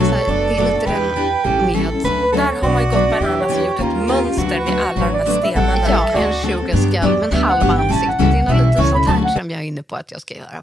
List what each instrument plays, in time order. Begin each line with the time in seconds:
Already playing: upright bass B1, soprano saxophone A4
0.00 steel-string acoustic guitar F#4 B4, accordion C#5
0.27 upright bass F#1, steel-string acoustic guitar B2 F#3 A3 D4 F#4 B4, accordion D5
0.57 steel-string acoustic guitar B2 F#3 A3 D4 F#4 B4, accordion D5
0.73 steel-string acoustic guitar A3 D4 F#4
0.86 upright bass E2, steel-string acoustic guitar E3 G3 B3 D4 E4 G4 B4, soprano saxophone B4, accordion G5
1.16 steel-string acoustic guitar E3 G3 B3 D4 E4 G4 B4
1.44 upright bass A1, steel-string acoustic guitar E3 G3 C#4 E4 A4, soprano saxophone G4
1.73 steel-string acoustic guitar E3 G3 C#4 E4 A4, soprano saxophone A4
1.91 steel-string acoustic guitar C#4 E4 A4
2.04 upright bass D2, steel-string acoustic guitar D3 F#3 A3 C#4 F#4 A4, soprano saxophone B4
2.22 accordion B4
2.32 steel-string acoustic guitar D3 F#3 A3 C#4 F#4 A4, soprano saxophone A4, accordion C#5
2.62 upright bass B1, steel-string acoustic guitar B2 F#3 A3 D4 F#4 B4, soprano saxophone F#4, accordion D5
2.92 steel-string acoustic guitar B2 F#3 A3 D4 F#4 B4, accordion D5
3.08 steel-string acoustic guitar A3 D4 F#4
3.20 upright bass E2, steel-string acoustic guitar E3 G3 B3 D4 E4 G4 B4, soprano saxophone G4
3.24 accordion E5
3.40 accordion C#5
3.49 steel-string acoustic guitar E3 G3 B3 D4 E4 G4 B4
3.78 upright bass D#2, steel-string acoustic guitar D#3 A#3 C#4 G4 A#4, soprano saxophone F4, accordion A#4
4.08 steel-string acoustic guitar D#3 A#3 C#4 G4 A#4
4.24 steel-string acoustic guitar C#4 G4 A#4
4.37 upright bass D2, steel-string acoustic guitar D3 F#3 A3 D4 F#4 B4, soprano saxophone F#4
4.55 accordion B4
4.66 steel-string acoustic guitar D3 F#3 A3 D4 F#4 B4
4.96 upright bass A1, steel-string acoustic guitar D3 F#3 A3 D4 F#4 B4, accordion C#5
5.13 accordion D5
5.25 steel-string acoustic guitar D3 F#3 A3 D4 F#4 B4
5.43 steel-string acoustic guitar A3 D4 F#4 B4, accordion E5
5.55 upright bass A1, steel-string acoustic guitar E3 G3 C4 E4 A4, soprano saxophone A4, accordion F#5
5.73 accordion G5
5.85 steel-string acoustic guitar E3 G3 C4 E4 A4, accordion E5
6.14 upright bass D2, steel-string acoustic guitar D3 A3 C4 F#4 A4, soprano saxophone F#4, accordion D5
6.43 steel-string acoustic guitar D3 A3 C4 F#4 A4, soprano saxophone A4
6.60 steel-string acoustic guitar C4 F#4 A4
6.72 upright bass G2, steel-string acoustic guitar D3 F#3 B3 D4 G4
7.01 upright bass E2, steel-string acoustic guitar D3 F#3 B3 D4 G4, accordion D5
7.31 upright bass D2, steel-string acoustic guitar D3 F#3 B3 D4 G4, accordion E5
7.50 accordion F#5
7.60 upright bass G1, steel-string acoustic guitar D3 F#3 B3 D4 G4
7.77 steel-string acoustic guitar B3 D4 G4, accordion G5
7.89 upright bass A1, steel-string acoustic guitar E3 G3 C#4 E4 A4, accordion A5
8.08 accordion F#5
8.19 upright bass C#2, steel-string acoustic guitar E3 G3 C#4 E4 A4
8.48 upright bass B1, steel-string acoustic guitar E3 G3 C#4 E4 A4, accordion E5
8.77 upright bass C#2, steel-string acoustic guitar E3 G3 C#4 E4 A4, accordion C#5
8.94 steel-string acoustic guitar C#4 E4 A4, accordion B5
9.07 upright bass D2, steel-string acoustic guitar D3 F#3 A3 C#4 F#4 A4, accordion A5
9.25 accordion F#5
9.35 upright bass B1, steel-string acoustic guitar D3 F#3 A3 C#4 F#4